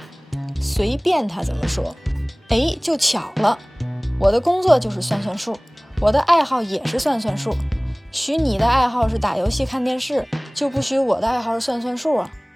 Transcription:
0.12 tambourine soft
0.32 0.51 C#3 loud
0.32 closed hi-hat medium
0.55 0.72 C#2 medium
0.55 closed hi-hat medium
0.55 tambourine medium
0.76 0.95 B1 medium
0.76 kick loud
0.76 closed hi-hat medium
0.76 tambourine soft
0.99 closed hi-hat soft
0.99 tambourine soft
1.19 closed hi-hat medium
1.42 1.59 B1 medium
1.42 closed hi-hat medium
1.42 tambourine medium
1.63 1.82 B1 medium
1.63 snare loud
1.63 closed hi-hat medium
1.63 tambourine soft
1.86 closed hi-hat soft
1.86 tambourine soft
2.06 2.25 C#2 medium
2.06 kick medium
2.06 closed hi-hat medium
2.29 closed hi-hat medium
2.29 tambourine medium
2.50 2.69 B1 medium
2.50 kick loud
2.50 closed hi-hat medium
2.50 tambourine soft
2.73 closed hi-hat soft
2.73 tambourine soft
2.93 closed hi-hat medium
3.16 closed hi-hat soft
3.16 tambourine soft
3.37 snare loud
3.37 closed hi-hat medium
3.37 tambourine soft
3.59 tambourine soft
3.80 3.99 B2 loud
3.80 closed hi-hat medium
4.03 4.20 B1 medium
4.03 closed hi-hat soft
4.03 tambourine medium
4.24 kick loud
4.24 closed hi-hat medium
4.24 tambourine soft
4.47 closed hi-hat soft
4.47 tambourine soft
4.67 5.27 B2 loud
4.67 closed hi-hat medium
4.90 closed hi-hat soft
4.90 tambourine medium
5.11 snare loud
5.11 closed hi-hat medium
5.11 tambourine soft
5.34 closed hi-hat soft
5.34 tambourine soft
5.54 closed hi-hat medium
5.77 closed hi-hat medium
5.77 tambourine medium
5.98 6.16 C#2 loud
5.98 kick loud
5.98 closed hi-hat medium
5.98 tambourine soft
6.21 closed hi-hat soft
6.21 tambourine soft
6.41 closed hi-hat medium
6.64 closed hi-hat soft
6.64 tambourine soft
6.85 snare loud
6.85 closed hi-hat medium
6.85 tambourine soft
7.08 tambourine soft
7.28 7.47 C#3 loud
7.28 closed hi-hat medium
7.51 7.68 C#2 medium
7.51 closed hi-hat medium
7.51 tambourine soft
7.72 7.90 B1 medium
7.72 kick loud
7.72 closed hi-hat medium
7.72 tambourine soft
7.95 closed hi-hat soft
7.95 tambourine soft
8.16 closed hi-hat medium
8.38 8.55 B1 medium
8.38 closed hi-hat soft
8.38 tambourine medium
8.59 8.77 B1 medium
8.59 snare loud
8.59 closed hi-hat medium
8.59 tambourine soft
8.82 closed hi-hat soft
8.82 tambourine soft
9.02 9.21 C#2 medium
9.02 kick medium
9.02 closed hi-hat medium
9.25 closed hi-hat medium
9.25 tambourine medium
9.46 9.64 B1 medium
9.46 kick loud
9.46 closed hi-hat medium
9.46 tambourine soft
9.69 closed hi-hat soft
9.69 tambourine soft
9.90 closed hi-hat medium
10.12 closed hi-hat soft
10.12 tambourine medium
10.33 snare loud
10.33 closed hi-hat medium
10.33 tambourine soft
10.56 tambourine soft
10.76 10.83 B2 loud
10.76 closed hi-hat medium

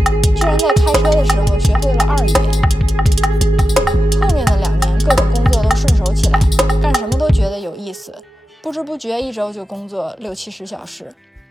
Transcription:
0.00 0.58 G#1 medium
0.00 7.30 G#4 medium
0.06 closed hi-hat soft
0.06 low woodblock medium
0.24 kick loud
0.24 closed hi-hat medium
0.41 closed hi-hat soft
0.41 low woodblock soft
0.44 low woodblock soft
0.47 low woodblock soft
0.49 low woodblock soft
0.52 low woodblock soft
0.54 low woodblock soft
0.57 closed hi-hat medium
0.57 low woodblock soft
0.70 low woodblock medium
0.76 kick loud
0.76 closed hi-hat soft
0.76 tambourine soft
0.87 tambourine medium
0.94 1.43 G#1 loud
0.94 snare loud
0.94 closed hi-hat medium
1.05 tambourine soft
1.05 low woodblock soft
1.12 closed hi-hat soft
1.30 closed hi-hat medium
1.30 low woodblock medium
1.43 1.63 G1 loud
1.43 closed hi-hat soft
1.47 kick medium
1.65 2.34 G#1 loud
1.65 kick loud
1.65 closed hi-hat medium
1.75 low woodblock medium
1.82 closed hi-hat soft
2.00 closed hi-hat medium
2.00 low woodblock medium
2.18 closed hi-hat soft
2.28 tambourine medium
2.35 3.40 G#1 loud
2.35 snare loud
2.35 closed hi-hat medium
2.35 low woodblock medium
2.53 closed hi-hat soft
2.53 tambourine medium
2.63 kick loud
2.63 low woodblock medium
2.71 closed hi-hat medium
2.81 kick medium
2.88 closed hi-hat soft
2.99 low woodblock medium
3.06 kick loud
3.06 closed hi-hat soft
3.12 closed hi-hat soft
3.18 closed hi-hat medium
3.24 closed hi-hat soft
3.24 low woodblock medium
3.41 3.93 G#1 loud
3.41 closed hi-hat medium
3.59 kick loud
3.59 closed hi-hat soft
3.59 tambourine soft
3.59 low woodblock medium
3.69 tambourine medium
3.76 snare loud
3.76 closed hi-hat medium
3.87 tambourine soft
3.87 low woodblock medium
3.94 4.46 G#1 loud
4.12 closed hi-hat medium
4.22 low woodblock medium
4.29 kick medium
4.29 closed hi-hat soft
4.47 5.16 G#1 medium
4.47 kick loud
4.47 closed hi-hat medium
4.47 low woodblock medium
4.65 closed hi-hat soft
4.82 closed hi-hat medium
4.82 low woodblock medium
5.00 closed hi-hat soft
5.10 tambourine medium
5.10 low woodblock medium
5.18 6.22 G#1 loud
5.18 snare loud
5.18 closed hi-hat medium
5.35 closed hi-hat soft
5.46 kick loud
5.46 low woodblock medium
5.53 closed hi-hat medium
5.63 kick medium
5.71 closed hi-hat soft
5.71 low woodblock medium
5.88 kick loud
5.88 closed hi-hat medium
6.06 closed hi-hat soft
6.23 6.93 G#1 medium
6.23 closed hi-hat medium
6.34 low woodblock medium
6.41 kick loud
6.41 closed hi-hat soft
6.41 tambourine soft
6.52 tambourine medium
6.59 snare loud
6.59 closed hi-hat medium
6.70 tambourine soft
6.70 low woodblock medium
6.94 closed hi-hat medium
6.94 low woodblock medium
7.12 kick medium
7.12 closed hi-hat soft
7.29 7.46 G#1 medium
7.29 kick loud

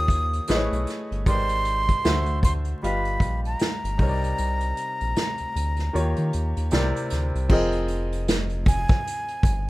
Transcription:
0.00 0.40 D#2 loud
0.00 0.48 D#3 medium
0.00 0.49 A#3 medium
0.00 0.49 F4 medium
0.00 0.49 G4 soft
0.00 0.53 C#5 medium
0.00 0.88 D#6 loud
0.08 kick medium
0.08 closed hi-hat medium
0.33 closed hi-hat soft
0.47 0.69 A1 loud
0.47 1.26 A3 medium
0.47 1.26 E4 medium
0.47 1.27 G#4 medium
0.47 1.26 B4 medium
0.47 0.57 C5 medium
0.47 1.27 D#5 medium
0.47 snare loud
0.47 closed hi-hat medium
0.57 1.30 C#5 medium
0.72 0.86 B1 medium
0.72 closed hi-hat medium
0.87 snare soft
0.87 closed hi-hat medium
1.11 1.25 G1 medium
1.11 closed hi-hat soft
1.26 1.96 G#1 loud
1.26 2.04 G#3 medium
1.26 2.04 D#4 medium
1.26 2.04 G4 medium
1.26 2.05 A#4 medium
1.26 1.35 B4 soft
1.26 2.05 D5 medium
1.26 2.40 C6 loud
1.26 kick loud
1.26 closed hi-hat medium
1.34 2.04 C5 medium
1.49 closed hi-hat soft
1.65 closed hi-hat medium
1.89 kick medium
1.89 closed hi-hat soft
2.04 2.74 D2 medium
2.04 2.82 D3 medium
2.04 2.82 A3 medium
2.04 2.83 F#4 medium
2.04 2.83 C5 medium
2.04 2.83 E5 medium
2.04 snare loud
2.04 closed hi-hat medium
2.26 closed hi-hat soft
2.43 2.53 C6 loud
2.43 kick medium
2.43 closed hi-hat medium
2.65 closed hi-hat soft
2.83 3.18 G1 loud
2.83 3.97 G3 medium
2.83 4.00 F4 medium
2.83 3.99 G4 medium
2.83 4.00 B4 soft
2.83 4.00 D#5 medium
2.83 4.00 F5 medium
2.83 3.41 B5 loud
2.83 closed hi-hat medium
3.05 closed hi-hat soft
3.20 3.56 A#1 medium
3.20 kick medium
3.20 closed hi-hat medium
3.45 6.68 A#5 medium
3.45 closed hi-hat medium
3.59 snare loud
3.59 closed hi-hat medium
3.84 3.98 G1 medium
3.84 closed hi-hat medium
3.98 4.34 C2 medium
3.98 5.89 C3 medium
3.98 5.90 G3 medium
3.98 5.90 D#4 medium
3.98 5.91 A#4 medium
3.98 kick loud
3.98 open hi-hat soft
4.02 4.08 C#5 medium
4.09 5.95 D5 medium
4.24 closed hi-hat soft
4.38 4.73 C2 loud
4.38 closed hi-hat medium
4.61 closed hi-hat soft
4.77 closed hi-hat medium
5.01 5.15 A#1 medium
5.01 closed hi-hat soft
5.16 snare loud
5.16 closed hi-hat medium
5.38 5.46 D2 soft
5.38 closed hi-hat soft
5.56 5.90 D2 loud
5.56 closed hi-hat medium
5.76 snare soft
5.76 closed hi-hat soft
5.93 6.15 D#2 loud
5.93 6.71 D#3 medium
5.93 6.72 A#3 medium
5.93 6.72 F4 medium
5.93 6.72 G4 medium
5.93 6.72 C#5 medium
5.93 closed hi-hat medium
6.16 6.32 D#3 loud
6.16 closed hi-hat soft
6.33 6.54 D#2 medium
6.33 closed hi-hat medium
6.57 6.71 D#2 medium
6.57 closed hi-hat medium
6.71 6.93 C2 loud
6.71 7.50 C3 medium
6.71 7.48 C4 medium
6.71 7.50 E4 medium
6.71 7.50 A#4 medium
6.71 7.51 D5 medium
6.71 snare loud
6.71 closed hi-hat medium
6.96 closed hi-hat medium
7.10 7.32 D2 medium
7.10 snare soft
7.10 closed hi-hat medium
7.35 7.49 C2 medium
7.35 closed hi-hat soft
7.49 8.86 F1 loud
7.49 9.69 F3 medium
7.49 9.69 C4 medium
7.49 9.69 F4 medium
7.49 9.69 G#4 medium
7.49 9.69 A#4 medium
7.49 9.69 D#5 medium
7.49 kick loud
7.49 crash loud
7.72 closed hi-hat soft
7.88 closed hi-hat medium
8.13 closed hi-hat soft
8.28 snare loud
8.28 closed hi-hat medium
8.49 closed hi-hat soft
8.66 9.69 G#5 loud
8.66 kick loud
8.66 closed hi-hat medium
8.88 kick loud
8.88 snare soft
8.88 closed hi-hat soft
9.07 closed hi-hat medium
9.28 closed hi-hat soft
9.43 9.69 G1 loud
9.43 kick medium
9.43 closed hi-hat medium

